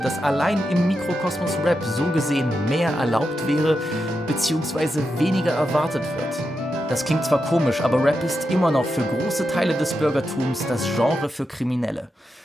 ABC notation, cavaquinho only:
X:1
M:4/4
L:1/16
Q:1/4=85
K:Gmix
V:1 name="Cavaquinho"
[DGB^f]2 [DGBf] [DGBf] z2 [DGBf] [GBf] [DGBf] [GBf] [DGBf] [DGBf] z [GBf] [DGBf] [GBf] | [DAcf]2 [DAcf] [DAcf] z2 [DAcf] [Acf] [DGBf] [GBf] [DGBf] [DGBf] z [GBf] [DGBf] [GBf] | [EBcg]2 [EBcg] [EBcg] z2 [EBcg] [Bcg] [EBcg] [Bcg] [EBcg] [EBcg] z [Bcg] [EBcg] [Bcg] | [D_Beg]2 [DBeg] [DBeg] z2 [DBeg] [Beg] [^EA^cg] [Acg] [EAcg] [EAcg] z [Acg] [EAcg] [Acg] |]